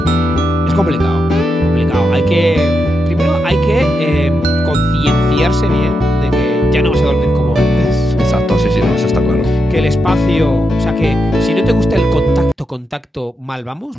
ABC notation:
X:1
M:4/4
L:1/16
Q:"Swing 16ths" 1/4=96
K:Bm
V:1 name="Glockenspiel"
e'2 d'3 z8 z3 | z12 f'2 e'2 | d'2 b3 z8 z3 | z16 |
z16 |]
V:2 name="Steel-string acoustic guitar"
z6 G2 A4 B4 | d4 c2 B2 d6 z2 | z6 F2 A4 B4 | d4 c2 B2 A6 z2 |
z6 G2 A4 B4 |]
V:3 name="Steel-string acoustic guitar"
[E,B,DG]2 [B,DG]2 [E,B,DG]4 [E,B,DG]4 [E,B,DG]4 | [E,B,DG]2 [B,DG]2 [E,B,DG]4 [E,B,DG]4 [E,B,DG]4 | [B,,F,A,DF]2 [A,DF]2 [F,A,DF]2 [A,DF]2 [B,,F,A,DF]4 [F,A,DF]4 | [B,,F,A,DF]2 [A,DF]2 [F,A,DF]4 [B,,F,A,DF]4 [F,A,DF]2 [A,DF]2 |
[A,CEB]2 [CEB]2 [A,CEB]4 [A,CEB]4 [A,CEB]2 [CEB]2 |]
V:4 name="Fingered electric bass" clef=bass
E,,2 E,,4 E,,3 z E,,2 F,,2 G,,2 | E,,2 E,,4 D,,3 z E,,2 E,,2 A,,,2 | B,,,2 B,,,4 B,,,3 z B,,,2 C,,2 D,,2 | B,,,2 B,,,4 A,,,3 z B,,,2 B,,,2 G,,,2 |
A,,,2 A,,,4 A,,,3 z A,,,2 B,,,2 C,,2 |]